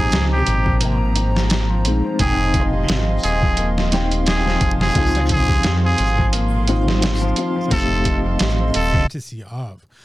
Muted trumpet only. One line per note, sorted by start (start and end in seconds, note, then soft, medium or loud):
0.00 0.26 G#4 loud
0.32 0.77 G4 medium
2.20 2.68 G#4 loud
3.24 3.71 G#4 medium
4.27 4.75 G#4 medium
4.81 5.26 G#4 medium
5.32 5.79 G#4 loud
5.85 6.29 G#4 medium
7.73 8.20 A4 loud
8.76 9.08 A4 loud